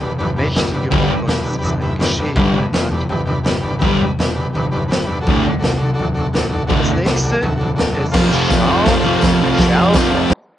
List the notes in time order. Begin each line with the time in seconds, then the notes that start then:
0.00 E1 G4 B4 D5, floor tom
0.18 G1 G4 B4 D5, floor tom
0.36 G4 B4 D5, floor tom
0.54 G1 G4 B4 D5, snare, floor tom
0.71 G1 G4 B4 D5, floor tom
0.90 G1 G2 D3 G3 G4 B4 E5, kick, floor tom
1.06 G4 B4 D5
1.11 floor tom
1.25 E1 G4 B4 D5, snare, floor tom
1.41 G4 B4 D5, floor tom
1.58 G4 B4 D5
1.62 G1, floor tom
1.81 G1 G4 B4 E5, floor tom
1.99 G1 G4 B4 D5, snare, floor tom
2.17 G2 G4 B4 D5, floor tom
2.35 G1 G2 D3 G3 G4 B4 D5, kick, floor tom
2.54 G1 G4 B4 D5, floor tom
2.73 E1 G4 B4 D5, snare, floor tom
2.90 E1 G4 D5, floor tom
2.94 B4
3.09 G1 G4 B4 D5, floor tom
3.25 G4 B4 D5, floor tom
3.43 G1 G4 B4 D5, snare, floor tom
3.61 G1 G4 B4 D5, floor tom
3.79 G1 G2 D3 G4 B4 E5, kick, floor tom
3.83 G3
4.00 G4 B4 D5, floor tom
4.19 E1 G4 B4 D5, snare, floor tom
4.34 G4 B4 D5, floor tom
4.53 G1 G4 B4 D5, floor tom
4.71 G1 G4 B4 D5, floor tom
4.88 G1 G4 B4 D5, floor tom
4.92 snare
5.04 G4 B4 D5
5.08 G2, floor tom
5.21 F#4 A4 D5
5.27 D1 D2 A2 D3, kick, floor tom
5.40 F#4 A4 D5
5.45 D1, floor tom
5.59 F#4 A4 D5
5.63 C2, snare, floor tom
5.77 F#4 A4 D5
5.81 C2, floor tom
5.94 F#4 A4 D5
5.99 D1, floor tom
6.14 F#4 A4 D5, floor tom
6.33 D1 F#4 A4 D5, snare, floor tom
6.49 D1 F#4 A4 D5, floor tom
6.67 D1 D2 A2 D3 F#4 A4 D5, kick, floor tom
6.85 F#4 A4 D5, floor tom
7.04 C2 F#4 A4 D5, snare, floor tom
7.22 F#4 A4 D5, floor tom
7.41 D1 F#4 A4 E5, floor tom
7.55 D1 F#4 A4
7.59 D5, floor tom
7.76 D1 F#4 A4 D5, snare, floor tom
7.93 E1 F#4 A4 D5
7.97 floor tom
8.11 F1 F2 C3 F4 A4 C5, kick, snare, crash
8.16 F3
8.27 F4 A4 D5
8.31 F1 F2 C3 F3
8.46 F4 A4 C5
8.50 F1 F2 C3 F3, kick, snare, open hi-hat, tambourine
8.65 F1 F2 C3 F4 A4 C5
8.70 F3
8.80 F4 A4 C5
8.85 F1 F2 C3 F3, kick, snare, open hi-hat
8.99 F1 F4 A4 C5
9.05 F2 C3 F3
9.15 F4 A4 C5
9.21 F1 F2 C3 F3, kick, snare, open hi-hat, tambourine
9.33 F4 A4 C5
9.40 C2 F2 C3 F3
9.51 F4 A4 C5
9.58 F1 F2 C3 F3, kick, snare, open hi-hat
9.72 F4 A4 C5
9.77 F1 F2 C3 F3
9.91 F1 F2 F4 A4 C5, kick, snare, open hi-hat, tambourine
9.95 C3 F3
10.07 F4 A4 C5
10.11 F1 F2 C3 F3
10.28 F4 A4 D5, kick, open hi-hat